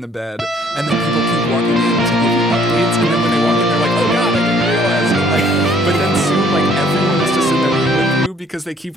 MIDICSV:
0, 0, Header, 1, 6, 480
1, 0, Start_track
1, 0, Tempo, 524017
1, 862, Time_signature, 4, 2, 24, 8
1, 7570, End_track
2, 0, Start_track
2, 0, Title_t, "Analog synth pad"
2, 0, Program_c, 0, 89
2, 859, Note_on_c, 0, 65, 82
2, 859, Note_on_c, 0, 74, 75
2, 861, Note_on_c, 0, 82, 73
2, 864, Note_on_c, 0, 86, 86
2, 2764, Note_on_c, 0, 88, 87
2, 2766, Note_off_c, 0, 86, 0
2, 4667, Note_off_c, 0, 65, 0
2, 4667, Note_off_c, 0, 74, 0
2, 4668, Note_off_c, 0, 82, 0
2, 4676, Note_off_c, 0, 88, 0
2, 4714, Note_on_c, 0, 86, 86
2, 4720, Note_on_c, 0, 79, 74
2, 4722, Note_on_c, 0, 71, 66
2, 4727, Note_on_c, 0, 65, 81
2, 6609, Note_off_c, 0, 86, 0
2, 6613, Note_off_c, 0, 71, 0
2, 6616, Note_off_c, 0, 65, 0
2, 6628, Note_on_c, 0, 64, 75
2, 6637, Note_on_c, 0, 72, 69
2, 6641, Note_on_c, 0, 84, 91
2, 7570, Note_off_c, 0, 64, 0
2, 7570, Note_off_c, 0, 72, 0
2, 7570, Note_off_c, 0, 79, 0
2, 7570, Note_off_c, 0, 84, 0
2, 7570, End_track
3, 0, Start_track
3, 0, Title_t, "Lead electric guitar"
3, 0, Program_c, 1, 29
3, 363, Note_on_c, 1, 76, 119
3, 825, Note_off_c, 1, 76, 0
3, 829, Note_on_c, 1, 74, 101
3, 1291, Note_off_c, 1, 74, 0
3, 1614, Note_on_c, 1, 72, 77
3, 1826, Note_off_c, 1, 72, 0
3, 1829, Note_on_c, 1, 70, 97
3, 2309, Note_on_c, 1, 76, 106
3, 2321, Note_off_c, 1, 70, 0
3, 2777, Note_off_c, 1, 76, 0
3, 2781, Note_on_c, 1, 74, 110
3, 3521, Note_on_c, 1, 72, 94
3, 3525, Note_off_c, 1, 74, 0
3, 3758, Note_on_c, 1, 74, 104
3, 3760, Note_off_c, 1, 72, 0
3, 3983, Note_off_c, 1, 74, 0
3, 3987, Note_on_c, 1, 77, 108
3, 4229, Note_on_c, 1, 79, 120
3, 4233, Note_off_c, 1, 77, 0
3, 4717, Note_on_c, 1, 77, 109
3, 4721, Note_off_c, 1, 79, 0
3, 5177, Note_off_c, 1, 77, 0
3, 5181, Note_on_c, 1, 76, 101
3, 5650, Note_off_c, 1, 76, 0
3, 5654, Note_on_c, 1, 74, 96
3, 6141, Note_off_c, 1, 74, 0
3, 6144, Note_on_c, 1, 76, 102
3, 6597, Note_on_c, 1, 74, 91
3, 6638, Note_off_c, 1, 76, 0
3, 6717, Note_off_c, 1, 74, 0
3, 6717, Note_on_c, 1, 72, 99
3, 7073, Note_on_c, 1, 76, 93
3, 7101, Note_off_c, 1, 72, 0
3, 7198, Note_off_c, 1, 76, 0
3, 7207, Note_on_c, 1, 79, 84
3, 7553, Note_off_c, 1, 79, 0
3, 7570, End_track
4, 0, Start_track
4, 0, Title_t, "Clean electric guitar"
4, 0, Program_c, 2, 27
4, 848, Note_on_c, 2, 46, 90
4, 861, Note_on_c, 2, 53, 104
4, 863, Note_on_c, 2, 58, 93
4, 872, Note_on_c, 2, 62, 100
4, 884, Note_on_c, 2, 65, 97
4, 1088, Note_off_c, 2, 65, 0
4, 1091, Note_on_c, 2, 65, 63
4, 1107, Note_off_c, 2, 62, 0
4, 1111, Note_on_c, 2, 62, 58
4, 1118, Note_off_c, 2, 58, 0
4, 1122, Note_on_c, 2, 58, 58
4, 1317, Note_off_c, 2, 53, 0
4, 1321, Note_on_c, 2, 53, 69
4, 1328, Note_off_c, 2, 58, 0
4, 1332, Note_on_c, 2, 58, 68
4, 1340, Note_off_c, 2, 62, 0
4, 1344, Note_on_c, 2, 62, 67
4, 1347, Note_off_c, 2, 65, 0
4, 1351, Note_on_c, 2, 65, 74
4, 1555, Note_off_c, 2, 65, 0
4, 1559, Note_on_c, 2, 65, 73
4, 1570, Note_off_c, 2, 62, 0
4, 1574, Note_on_c, 2, 62, 65
4, 1585, Note_off_c, 2, 58, 0
4, 1588, Note_on_c, 2, 58, 55
4, 1802, Note_off_c, 2, 46, 0
4, 1806, Note_on_c, 2, 46, 74
4, 1808, Note_off_c, 2, 58, 0
4, 1812, Note_off_c, 2, 53, 0
4, 1816, Note_on_c, 2, 53, 84
4, 1819, Note_on_c, 2, 58, 89
4, 1825, Note_off_c, 2, 62, 0
4, 1828, Note_on_c, 2, 62, 95
4, 1829, Note_off_c, 2, 65, 0
4, 1833, Note_on_c, 2, 65, 97
4, 2050, Note_off_c, 2, 65, 0
4, 2053, Note_on_c, 2, 65, 80
4, 2063, Note_off_c, 2, 62, 0
4, 2066, Note_on_c, 2, 62, 63
4, 2068, Note_off_c, 2, 58, 0
4, 2079, Note_on_c, 2, 58, 59
4, 2287, Note_off_c, 2, 53, 0
4, 2290, Note_on_c, 2, 53, 72
4, 2293, Note_off_c, 2, 58, 0
4, 2295, Note_off_c, 2, 46, 0
4, 2304, Note_on_c, 2, 58, 71
4, 2310, Note_off_c, 2, 62, 0
4, 2313, Note_on_c, 2, 62, 85
4, 2318, Note_off_c, 2, 65, 0
4, 2321, Note_on_c, 2, 65, 77
4, 2529, Note_off_c, 2, 65, 0
4, 2533, Note_on_c, 2, 65, 68
4, 2543, Note_off_c, 2, 62, 0
4, 2546, Note_on_c, 2, 62, 74
4, 2550, Note_off_c, 2, 58, 0
4, 2561, Note_on_c, 2, 58, 59
4, 2773, Note_on_c, 2, 46, 99
4, 2775, Note_off_c, 2, 58, 0
4, 2780, Note_off_c, 2, 53, 0
4, 2784, Note_on_c, 2, 53, 88
4, 2786, Note_on_c, 2, 58, 98
4, 2794, Note_off_c, 2, 62, 0
4, 2797, Note_on_c, 2, 62, 97
4, 2800, Note_off_c, 2, 65, 0
4, 2803, Note_on_c, 2, 65, 113
4, 3009, Note_off_c, 2, 65, 0
4, 3012, Note_on_c, 2, 65, 71
4, 3029, Note_off_c, 2, 58, 0
4, 3029, Note_off_c, 2, 62, 0
4, 3033, Note_on_c, 2, 62, 63
4, 3040, Note_on_c, 2, 58, 57
4, 3256, Note_off_c, 2, 58, 0
4, 3259, Note_off_c, 2, 46, 0
4, 3259, Note_off_c, 2, 53, 0
4, 3263, Note_on_c, 2, 53, 62
4, 3267, Note_on_c, 2, 58, 71
4, 3270, Note_off_c, 2, 62, 0
4, 3274, Note_on_c, 2, 62, 70
4, 3283, Note_off_c, 2, 65, 0
4, 3287, Note_on_c, 2, 65, 71
4, 3499, Note_off_c, 2, 65, 0
4, 3503, Note_on_c, 2, 65, 69
4, 3518, Note_off_c, 2, 62, 0
4, 3521, Note_off_c, 2, 58, 0
4, 3521, Note_on_c, 2, 62, 59
4, 3532, Note_on_c, 2, 58, 58
4, 3730, Note_on_c, 2, 46, 93
4, 3736, Note_off_c, 2, 58, 0
4, 3738, Note_off_c, 2, 53, 0
4, 3741, Note_on_c, 2, 53, 90
4, 3746, Note_off_c, 2, 62, 0
4, 3747, Note_on_c, 2, 58, 100
4, 3752, Note_off_c, 2, 65, 0
4, 3757, Note_on_c, 2, 62, 97
4, 3763, Note_on_c, 2, 65, 103
4, 3967, Note_off_c, 2, 65, 0
4, 3978, Note_on_c, 2, 65, 79
4, 3981, Note_off_c, 2, 62, 0
4, 3992, Note_on_c, 2, 62, 70
4, 3994, Note_off_c, 2, 58, 0
4, 4005, Note_on_c, 2, 58, 66
4, 4203, Note_off_c, 2, 53, 0
4, 4214, Note_on_c, 2, 53, 68
4, 4218, Note_off_c, 2, 46, 0
4, 4220, Note_off_c, 2, 58, 0
4, 4227, Note_off_c, 2, 62, 0
4, 4231, Note_on_c, 2, 58, 75
4, 4237, Note_off_c, 2, 65, 0
4, 4238, Note_on_c, 2, 62, 83
4, 4248, Note_on_c, 2, 65, 91
4, 4449, Note_off_c, 2, 65, 0
4, 4460, Note_on_c, 2, 65, 76
4, 4463, Note_off_c, 2, 62, 0
4, 4472, Note_off_c, 2, 58, 0
4, 4474, Note_on_c, 2, 62, 74
4, 4483, Note_on_c, 2, 58, 62
4, 4678, Note_off_c, 2, 53, 0
4, 4679, Note_on_c, 2, 43, 98
4, 4685, Note_on_c, 2, 50, 99
4, 4688, Note_off_c, 2, 65, 0
4, 4689, Note_on_c, 2, 53, 94
4, 4690, Note_off_c, 2, 58, 0
4, 4694, Note_on_c, 2, 55, 90
4, 4695, Note_off_c, 2, 62, 0
4, 4704, Note_on_c, 2, 59, 102
4, 4705, Note_on_c, 2, 67, 93
4, 4907, Note_off_c, 2, 67, 0
4, 4911, Note_on_c, 2, 67, 76
4, 4916, Note_off_c, 2, 59, 0
4, 4927, Note_on_c, 2, 59, 70
4, 4930, Note_off_c, 2, 55, 0
4, 4933, Note_off_c, 2, 53, 0
4, 4934, Note_on_c, 2, 55, 59
4, 4944, Note_on_c, 2, 53, 61
4, 5147, Note_off_c, 2, 53, 0
4, 5158, Note_on_c, 2, 53, 67
4, 5162, Note_off_c, 2, 59, 0
4, 5164, Note_off_c, 2, 55, 0
4, 5167, Note_on_c, 2, 55, 74
4, 5172, Note_off_c, 2, 43, 0
4, 5173, Note_on_c, 2, 59, 78
4, 5175, Note_off_c, 2, 50, 0
4, 5185, Note_off_c, 2, 67, 0
4, 5189, Note_on_c, 2, 67, 77
4, 5394, Note_off_c, 2, 67, 0
4, 5398, Note_on_c, 2, 67, 75
4, 5401, Note_off_c, 2, 59, 0
4, 5412, Note_on_c, 2, 59, 73
4, 5420, Note_off_c, 2, 53, 0
4, 5421, Note_off_c, 2, 55, 0
4, 5424, Note_on_c, 2, 55, 64
4, 5431, Note_on_c, 2, 53, 67
4, 5637, Note_on_c, 2, 43, 89
4, 5641, Note_off_c, 2, 53, 0
4, 5647, Note_off_c, 2, 55, 0
4, 5647, Note_on_c, 2, 50, 97
4, 5652, Note_on_c, 2, 53, 84
4, 5656, Note_off_c, 2, 59, 0
4, 5656, Note_off_c, 2, 67, 0
4, 5658, Note_on_c, 2, 55, 84
4, 5667, Note_on_c, 2, 59, 96
4, 5667, Note_on_c, 2, 67, 88
4, 5869, Note_off_c, 2, 67, 0
4, 5879, Note_off_c, 2, 59, 0
4, 5880, Note_on_c, 2, 67, 82
4, 5885, Note_off_c, 2, 55, 0
4, 5890, Note_on_c, 2, 59, 76
4, 5891, Note_off_c, 2, 53, 0
4, 5896, Note_on_c, 2, 55, 71
4, 5902, Note_on_c, 2, 53, 62
4, 6106, Note_off_c, 2, 53, 0
4, 6117, Note_off_c, 2, 55, 0
4, 6117, Note_on_c, 2, 53, 66
4, 6128, Note_on_c, 2, 55, 68
4, 6130, Note_off_c, 2, 59, 0
4, 6131, Note_off_c, 2, 43, 0
4, 6135, Note_off_c, 2, 50, 0
4, 6138, Note_off_c, 2, 67, 0
4, 6141, Note_on_c, 2, 59, 78
4, 6149, Note_on_c, 2, 67, 77
4, 6352, Note_off_c, 2, 67, 0
4, 6363, Note_on_c, 2, 67, 78
4, 6364, Note_off_c, 2, 59, 0
4, 6370, Note_off_c, 2, 55, 0
4, 6375, Note_on_c, 2, 59, 67
4, 6377, Note_off_c, 2, 53, 0
4, 6381, Note_on_c, 2, 55, 63
4, 6388, Note_on_c, 2, 53, 65
4, 6596, Note_on_c, 2, 48, 87
4, 6599, Note_off_c, 2, 67, 0
4, 6601, Note_off_c, 2, 53, 0
4, 6602, Note_off_c, 2, 55, 0
4, 6605, Note_off_c, 2, 59, 0
4, 6605, Note_on_c, 2, 52, 105
4, 6613, Note_on_c, 2, 55, 90
4, 6617, Note_on_c, 2, 60, 100
4, 6629, Note_on_c, 2, 67, 99
4, 6840, Note_off_c, 2, 67, 0
4, 6851, Note_on_c, 2, 67, 75
4, 6861, Note_off_c, 2, 60, 0
4, 6872, Note_on_c, 2, 60, 64
4, 6873, Note_off_c, 2, 55, 0
4, 6884, Note_on_c, 2, 55, 56
4, 7078, Note_off_c, 2, 52, 0
4, 7083, Note_off_c, 2, 55, 0
4, 7089, Note_off_c, 2, 48, 0
4, 7089, Note_on_c, 2, 52, 57
4, 7094, Note_off_c, 2, 60, 0
4, 7094, Note_on_c, 2, 55, 66
4, 7105, Note_on_c, 2, 60, 70
4, 7108, Note_off_c, 2, 67, 0
4, 7119, Note_on_c, 2, 67, 74
4, 7316, Note_off_c, 2, 67, 0
4, 7327, Note_on_c, 2, 67, 73
4, 7332, Note_off_c, 2, 60, 0
4, 7341, Note_off_c, 2, 55, 0
4, 7343, Note_on_c, 2, 60, 60
4, 7352, Note_on_c, 2, 55, 54
4, 7560, Note_off_c, 2, 52, 0
4, 7566, Note_off_c, 2, 55, 0
4, 7570, Note_off_c, 2, 60, 0
4, 7570, Note_off_c, 2, 67, 0
4, 7570, End_track
5, 0, Start_track
5, 0, Title_t, "Distorted electric guitar"
5, 0, Program_c, 3, 30
5, 1117, Note_on_c, 3, 53, 53
5, 1335, Note_on_c, 3, 46, 69
5, 1341, Note_off_c, 3, 53, 0
5, 1598, Note_on_c, 3, 53, 60
5, 2290, Note_off_c, 3, 46, 0
5, 2293, Note_on_c, 3, 46, 74
5, 2301, Note_off_c, 3, 53, 0
5, 2549, Note_on_c, 3, 53, 64
5, 2762, Note_off_c, 3, 46, 0
5, 2780, Note_off_c, 3, 53, 0
5, 3037, Note_on_c, 3, 53, 61
5, 3244, Note_on_c, 3, 46, 79
5, 3249, Note_off_c, 3, 53, 0
5, 3493, Note_on_c, 3, 58, 80
5, 3515, Note_on_c, 3, 53, 67
5, 3734, Note_off_c, 3, 46, 0
5, 4211, Note_off_c, 3, 53, 0
5, 4213, Note_on_c, 3, 46, 73
5, 4223, Note_off_c, 3, 58, 0
5, 4469, Note_on_c, 3, 53, 67
5, 4684, Note_off_c, 3, 46, 0
5, 4693, Note_off_c, 3, 53, 0
5, 4948, Note_on_c, 3, 50, 58
5, 5182, Note_off_c, 3, 50, 0
5, 5184, Note_on_c, 3, 43, 67
5, 5193, Note_on_c, 3, 50, 73
5, 5426, Note_off_c, 3, 50, 0
5, 5437, Note_on_c, 3, 50, 61
5, 5664, Note_off_c, 3, 43, 0
5, 6126, Note_on_c, 3, 43, 72
5, 6132, Note_off_c, 3, 50, 0
5, 6143, Note_on_c, 3, 50, 70
5, 6383, Note_off_c, 3, 50, 0
5, 6394, Note_on_c, 3, 50, 61
5, 6600, Note_off_c, 3, 43, 0
5, 6612, Note_off_c, 3, 50, 0
5, 7089, Note_on_c, 3, 48, 74
5, 7570, Note_off_c, 3, 48, 0
5, 7570, End_track
6, 0, Start_track
6, 0, Title_t, "Overdriven electric guitar"
6, 0, Program_c, 4, 29
6, 2074, Note_on_c, 4, 53, 75
6, 2076, Note_on_c, 4, 46, 60
6, 2288, Note_off_c, 4, 46, 0
6, 2297, Note_off_c, 4, 53, 0
6, 2299, Note_on_c, 4, 46, 90
6, 2763, Note_off_c, 4, 46, 0
6, 3996, Note_on_c, 4, 53, 75
6, 3999, Note_on_c, 4, 46, 63
6, 4203, Note_off_c, 4, 46, 0
6, 4210, Note_off_c, 4, 53, 0
6, 4214, Note_on_c, 4, 46, 84
6, 4685, Note_off_c, 4, 46, 0
6, 4714, Note_on_c, 4, 62, 98
6, 5886, Note_off_c, 4, 62, 0
6, 5897, Note_on_c, 4, 62, 86
6, 5912, Note_on_c, 4, 50, 78
6, 5920, Note_on_c, 4, 43, 78
6, 6126, Note_off_c, 4, 62, 0
6, 6130, Note_off_c, 4, 50, 0
6, 6132, Note_off_c, 4, 43, 0
6, 6141, Note_on_c, 4, 50, 79
6, 6143, Note_on_c, 4, 43, 80
6, 6158, Note_on_c, 4, 62, 82
6, 6608, Note_off_c, 4, 43, 0
6, 6608, Note_off_c, 4, 50, 0
6, 6616, Note_off_c, 4, 62, 0
6, 6635, Note_on_c, 4, 64, 98
6, 7570, Note_off_c, 4, 64, 0
6, 7570, End_track
0, 0, End_of_file